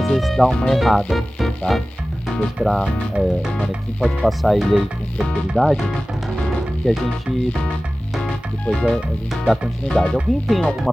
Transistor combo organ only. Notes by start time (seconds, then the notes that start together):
Already playing: A#3 D#4 F#4
0.52 A#3 D#4 F#4
0.81 A#3 D4 F4
1.09 A#3 D4 F4
1.39 A#3 D4 F4
1.68 A#3 D4 F4
2.27 A#3 D#4 F#4
2.86 A#3 D#4 F#4
3.44 C#4 F4 G#4
4.04 C#4 F4 B4
4.62 D#4 F#4 A#4
5.20 D#4 F#4 A#4
5.78 C#4 F4 G#4
6.38 C#4 F4 G#4
6.97 D#4 F#4 A#4
7.54 D#4 F#4 A#4
8.14 C#4 F4 G#4
8.58 G#5
8.73 C#4 F4 G#4 F5
8.89 D#5
9.31 D#4 F#4 A#4
9.90 D#4 F#4 C#5
10.48 C#4 F4 G#4
10.63 A#5
10.79 G#5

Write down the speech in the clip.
às vezes dá uma errada. Tá? Vou esperar eh, o manequim, pode passar ele aí com tranquilidade, que a gente depois a, a gente dá continuidade. Alguém tem alguma